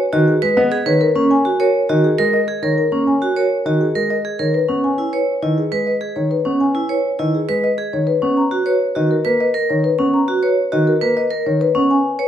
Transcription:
0.13 D#3 F#4 D#5
0.28 G#4
0.42 G#3 B4
0.57 B3 D#5
0.72 G#4
0.86 D#3 B4 C#5
1.01 A#4
1.15 A#3 C#4
1.30 C#4 G#5
1.45 F#4
1.60 A#4 C#5
1.89 D#3 F#4 D#5
2.04 G#4
2.18 G#3 A#4
2.33 D#5
2.48 G#4
2.62 D#3 A#4 C#5
2.78 A#4
2.92 A#3 C#4
3.07 C#4 G#5
3.22 F#4
3.37 A#4 C#5
3.66 D#3 F#4 D#5
3.81 G#4
3.95 G#3 A#4
4.10 D#5
4.25 G#4
4.39 D#3 A#4 C#5
4.54 B4
4.69 B3 C#4
4.84 C#4 G#5
4.98 E4
5.13 B4 C#5
5.42 D#3 E4 D#5
5.58 G#4
5.72 G#3 B4
5.87 D#5
6.01 G#4
6.16 D#3 C#5
6.31 B4
6.45 B3 C#4
6.60 C#4 G#5
6.75 E4
6.89 B4 C#5
7.19 D#3 E4 D#5
7.34 G#4
7.49 G#3 B4
7.64 D#5
7.78 G#4
7.93 D#3 C#5
8.07 B4
8.22 B3 C#4
8.37 A#5
8.51 F#4
8.66 B4 C#5
8.95 D#3 F#4 D#5
9.11 A#4
9.25 A#3 B4
9.40 D#5
9.54 A#4
9.70 D#3 C#5
9.84 B4
9.99 B3 C#4
10.14 A#5
10.28 F#4
10.43 B4 C#5
10.72 D#3 F#4 D#5
10.87 A#4
11.01 A#3 B4
11.17 D#5
11.31 A#4
11.46 D#3 C#5
11.61 B4
11.75 B3 C#4
11.90 G#5
12.19 B4 C#5

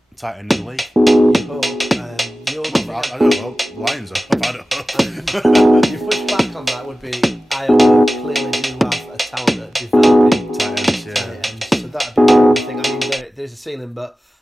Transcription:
0.51 kick, closed hi-hat
0.79 closed hi-hat
0.96 B3 D#4 F#4 G#4
1.07 B3 D#4 F#4 G#4, closed hi-hat
1.35 kick, closed hi-hat
1.63 closed hi-hat
1.80 closed hi-hat
1.91 kick, closed hi-hat
2.19 closed hi-hat
2.47 closed hi-hat
2.64 closed hi-hat
2.75 kick, closed hi-hat
3.03 closed hi-hat
3.21 B3 D#4 F#4 G#4
3.31 closed hi-hat
3.59 closed hi-hat
3.87 closed hi-hat
4.15 closed hi-hat
4.32 kick
4.43 closed hi-hat
4.71 closed hi-hat
4.89 closed hi-hat
4.99 kick, closed hi-hat
5.28 closed hi-hat
5.45 B3 D#4 F#4 G#4
5.55 B3 D#4 F#4 G#4, closed hi-hat
5.83 kick, closed hi-hat
6.11 closed hi-hat
6.29 closed hi-hat
6.39 kick, closed hi-hat
6.67 closed hi-hat
7.13 closed hi-hat
7.23 kick, closed hi-hat
7.51 closed hi-hat
7.69 B3 D#4 F#4 G#4
7.79 B3 D#4 F#4 G#4, closed hi-hat
8.08 closed hi-hat
8.36 closed hi-hat
8.53 closed hi-hat
8.64 closed hi-hat
8.81 kick
8.92 closed hi-hat
9.19 closed hi-hat
9.37 closed hi-hat
9.47 kick, closed hi-hat
9.75 closed hi-hat
9.93 B3 D#4 F#4 G#4
10.03 B3 D#4 F#4 G#4, closed hi-hat
10.32 kick, closed hi-hat
10.60 closed hi-hat
10.77 closed hi-hat
10.84 closed hi-hat
10.88 kick, closed hi-hat
10.94 closed hi-hat
11.16 closed hi-hat
11.44 closed hi-hat
11.61 closed hi-hat
11.72 kick, closed hi-hat
12.00 closed hi-hat
12.18 B3 D#4 F#4 G#4
12.28 B3 D#4 F#4 G#4, closed hi-hat
12.56 closed hi-hat
12.84 closed hi-hat
13.01 closed hi-hat
13.12 closed hi-hat

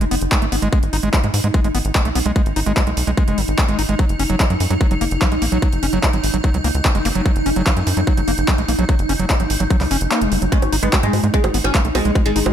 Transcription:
Already playing: D#4
0.01 F#1 G#3, closed hi-hat
0.11 F#1 B3, open hi-hat
0.21 F#1, closed hi-hat
0.32 G#3, kick, clap, closed hi-hat
0.42 G#1 A3, closed hi-hat
0.52 G#1 B3, open hi-hat
0.62 G#1 G#3, closed hi-hat
0.73 G#3, kick, closed hi-hat
0.83 G#1, closed hi-hat
0.93 G#1 D#4, open hi-hat
1.03 G#1 G#3, closed hi-hat
1.13 G#3, kick, clap, closed hi-hat
1.24 G#2 G#3, closed hi-hat
1.34 G#2, open hi-hat
1.44 G#2 G#3, closed hi-hat
1.54 G#3, kick, closed hi-hat
1.64 G#1 G#3, closed hi-hat
1.75 G#1 B3, open hi-hat
1.85 G#1, closed hi-hat
1.95 G#3, kick, clap, closed hi-hat
2.05 B1 A3, closed hi-hat
2.15 B1 B3, open hi-hat
2.26 B1 G#3, closed hi-hat
2.36 G#3, kick, closed hi-hat
2.46 G#1, closed hi-hat
2.56 G#1 D#4, open hi-hat
2.66 G#1 G#3, closed hi-hat
2.77 G#3, kick, clap, closed hi-hat
2.87 B1 G#3, closed hi-hat
2.97 B1, open hi-hat
3.07 B1 G#3, closed hi-hat
3.17 G#3, kick, closed hi-hat
3.28 F#1 G#3, closed hi-hat
3.38 G#1 F#3, open hi-hat
3.48 G#1, closed hi-hat
3.58 G#3, kick, clap, closed hi-hat
3.68 G#1 G#3, closed hi-hat
3.79 G#1 D#4, open hi-hat
3.89 G#1 G#3, closed hi-hat
3.99 F#3, kick, closed hi-hat
4.09 F#1, closed hi-hat
4.19 F#1 C#4, open hi-hat
4.30 F#1 F#3, closed hi-hat
4.40 F#3, kick, clap, closed hi-hat
4.50 F#2 F#3, closed hi-hat
4.60 F#2, open hi-hat
4.70 F#2 F#3, closed hi-hat
4.81 F#3, kick, closed hi-hat
4.91 F#1 F#3, closed hi-hat
5.01 F#1 A#3, open hi-hat
5.11 F#1, closed hi-hat
5.21 F#3, kick, clap, closed hi-hat
5.32 A#1 G#3, closed hi-hat
5.42 A#1 A#3, open hi-hat
5.52 A#1 F#3, closed hi-hat
5.62 F#3, kick, closed hi-hat
5.73 F#1, closed hi-hat
5.83 F#1 C#4, open hi-hat
5.93 F#1 F#3, closed hi-hat
6.03 F#3, kick, clap, closed hi-hat
6.13 G#1 F#3, closed hi-hat
6.24 G#1, open hi-hat
6.34 G#1 F#3, closed hi-hat
6.44 F#3, kick, closed hi-hat
6.54 C#2 F#3, closed hi-hat
6.64 C#2 A#3, open hi-hat
6.75 C#2, closed hi-hat
6.85 F#3, kick, clap, closed hi-hat
6.95 F#1 G#3, closed hi-hat
7.05 F#1 A#3, open hi-hat, zap
7.15 F#1 F#3, closed hi-hat
7.26 F#3, kick, closed hi-hat
7.36 F#1, closed hi-hat
7.46 F#1 C#4, open hi-hat
7.56 F#1 F#3, closed hi-hat
7.66 F#3, kick, clap, closed hi-hat
7.77 F#2 F#3, closed hi-hat
7.87 F#2, open hi-hat
7.97 F#2 F#3, closed hi-hat
8.07 F#3, kick, closed hi-hat
8.17 F#1 F#3, closed hi-hat
8.28 F#1 A#3, open hi-hat
8.38 F#1, closed hi-hat
8.48 F#3, kick, clap, closed hi-hat
8.58 A#1 G#3, closed hi-hat
8.68 A#1 A#3, open hi-hat
8.79 A#1 F#3, closed hi-hat
8.89 F#3, kick, closed hi-hat
8.99 F#1, closed hi-hat
9.09 F#1 C#4, open hi-hat
9.19 F#1 F#3, closed hi-hat
9.30 F#3, kick, clap, closed hi-hat
9.40 G#1 F#3, closed hi-hat
9.50 G#1, open hi-hat
9.60 G#1 F#3, closed hi-hat
9.70 F#3, kick, closed hi-hat
9.81 C#2 F#3, clap, open hi-hat
9.91 F#1 C#4, open hi-hat
10.01 F#1, closed hi-hat
10.11 A#3, clap, closed hi-hat
10.21 F#1 G#3, closed hi-hat
10.32 F#1 F#3, open hi-hat
10.42 F#1 F#3, closed hi-hat
10.52 G#3 C#4 D#4, kick, closed hi-hat
10.62 G#1, closed hi-hat, high bongo
10.73 G#1 D#4, open hi-hat
10.83 G#1 G#3 B3, closed hi-hat
10.93 G#3, kick, clap, closed hi-hat, high bongo
11.03 G#2 G#3, closed hi-hat
11.13 G#2 G#3, open hi-hat, high bongo
11.24 G#2 G#3, closed hi-hat
11.34 G#3, kick, closed hi-hat
11.44 G#1 G#3, closed hi-hat, high bongo
11.54 G#1 B3, open hi-hat
11.64 G#1 C#4, closed hi-hat, high bongo
11.75 G#3, kick, clap, closed hi-hat
11.85 B1 A3, closed hi-hat
11.95 B1 G#3 B3, open hi-hat, high bongo
12.05 B1 G#3, closed hi-hat
12.15 G#3, kick, closed hi-hat, high bongo
12.26 G#1 G#3, closed hi-hat
12.36 G#1 D#4, open hi-hat
12.46 G#1 G#3, closed hi-hat, high bongo

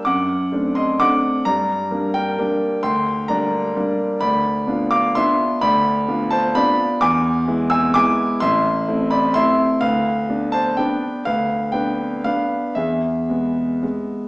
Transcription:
0.05 F#2 F#5 D6
0.52 A3 C4 D4
0.75 D#5 C6
1.00 A3 C4 D4 F#5 D6
1.45 G2 D5 A#5
1.91 G3 A#3 D4
2.14 A#4 G5
2.38 G3 A#3 D4
2.83 D2 G5 C6
3.28 G3 A#3 D4 D5 A#5
3.76 G3 A#3 D4
4.21 D2 D5 B5
4.67 B3 D4 F4
4.91 F5 D6
5.15 B3 D4 F4 E5 C6
5.61 D2 D5 B5
6.08 B3 D4 F4
6.31 C5 A5
6.55 B3 D4 F4 D5 B5
7.01 E2 G#5 D6
7.47 G#3 B3 E4
7.70 G#5 E6
7.94 G#3 B3 E4 G#5 D6
8.40 A1 E5 C6
8.88 A3 C4 E4
9.11 D5 B5
9.34 A3 C4 E4 E5 C6
9.81 D2 B4 F5
10.29 B3 D4
10.52 C5 A5
10.77 B3 D4 B4 G5
11.25 D2 B4 F5
11.72 B3 D4 B4 G5
12.24 B3 D4 B4 F5
12.75 E2 G#4 E5
13.29 G#3 B3
13.83 G#3 B3

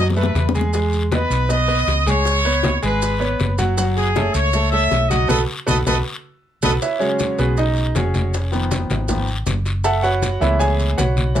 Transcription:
Already playing: F#2
0.10 low bongo
0.16 A3 A4 B4, high conga, maracas
0.23 low bongo
0.35 E2, low bongo, high conga, short guiro, maracas
0.49 low bongo
0.55 G#3 G#4 G#5, high conga, short guiro, maracas
0.61 low bongo
0.73 G#3 G#4 G#5, high bongo, high conga, long guiro, maracas
0.93 high bongo, high conga, maracas
1.12 B3 B4 D#5, high bongo, high conga, short guiro, maracas
1.30 B1, high bongo, high conga, short guiro, maracas
1.49 B3 B4 D#5, high bongo, high conga, long guiro, maracas
1.68 B3 B4 D#5, high bongo, high conga, maracas
1.87 C#2, high bongo, low bongo, high conga, short guiro, maracas
2.06 G#3 G#4 C#5 G#5, high conga, short guiro, maracas
2.25 high bongo, long guiro, maracas
2.45 B3 B4 C#5, high bongo, high conga, maracas
2.63 high bongo, high conga, short guiro, maracas
2.82 G#1 G#3 G#4 B4 G#5, high bongo, high conga, short guiro, maracas
3.02 high bongo, high conga, long guiro, maracas
3.20 B3 B4 C#5, high bongo, high conga, maracas
3.39 F#1, high bongo, low bongo, high conga, short guiro, maracas
3.58 F#3 F#4 F#5, high conga, short guiro, maracas
3.77 F#3 F#4 F#5, high bongo, long guiro, maracas
3.97 G#4, high bongo, high conga, maracas
4.15 A3 A4 C#5, high bongo, high conga, short guiro, maracas
4.34 C#2 C#5, high bongo, high conga, short guiro, maracas
4.53 A3 A4 C#5, high bongo, high conga, long guiro, maracas
4.71 A3 A4 C#5 E5, high bongo, high conga, maracas
4.91 B1, high bongo, low bongo, high conga, short guiro, maracas
5.09 F#3 F#4 D#5 F#5, high conga, short guiro, maracas
5.28 B1 F#4 A4 B4 D#5, low bongo, high conga, long guiro, maracas
5.66 B1 F#4 A4 B4 D#5, low bongo, high conga, long guiro, maracas
5.87 B1 F#4 A4 B4 D#5, low bongo, high conga, long guiro, maracas
6.62 B1 F#4 A4 B4 D#5, low bongo, high conga, long guiro, maracas
6.82 E4 B4 C#5 E5, high bongo, high conga, long guiro, maracas
6.99 C#3 F#3 G#3 C#4 F#4 G#4 C#5, high bongo, high conga, maracas
7.19 high bongo, high conga, short guiro, maracas
7.38 B1 B3 F#4 G#4 B4, high bongo, short guiro, maracas
7.57 D#4 D#5, high bongo, high conga, long guiro, maracas
7.76 high conga, maracas
7.95 F1 C#4 F#4 G#4 C#5, high bongo, low bongo, high conga, short guiro, maracas
8.14 high bongo, high conga, short guiro, maracas
8.34 high bongo, long guiro, maracas
8.52 D#3 F3 B3, high bongo, high conga, maracas
8.71 high bongo, high conga, short guiro, maracas
8.90 G#1, high bongo, high conga, short guiro, maracas
9.08 D#3 F3 B3, high bongo, high conga, low conga, long guiro, maracas
9.28 high conga, maracas
9.46 F#1, high bongo, low bongo, high conga, short guiro, maracas
9.65 high bongo, short guiro, maracas
9.84 A4 E5 F#5 A5, high bongo, high conga, long guiro, maracas
10.03 F#4 B4 C#5 F#5, high bongo, high conga, maracas
10.22 high bongo, high conga, short guiro, maracas
10.40 C#2 E3 G#3 A3 B3 E4 B4 C#5 E5, high bongo, short guiro, maracas
10.59 G#4 C#5 E5 G#5, high bongo, high conga, long guiro, maracas
10.79 high conga, maracas
10.98 B1 F#4 B4 C#5 F#5, high bongo, low bongo, high conga, short guiro, maracas
11.17 high bongo, high conga, short guiro, maracas
11.35 E3 A3 C#4, high bongo, high conga, long guiro, maracas

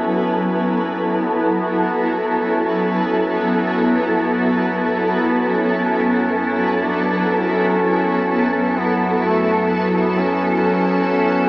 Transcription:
Already playing: F#2 F#3 B3 C#4 E4 A4
0.94 A4
1.25 B3
1.70 B3
2.41 C#4
2.64 C#4
4.99 B3
5.47 C#4
6.85 D4
7.35 C#4
8.79 B3
9.25 A3
9.97 B3
10.19 C#4

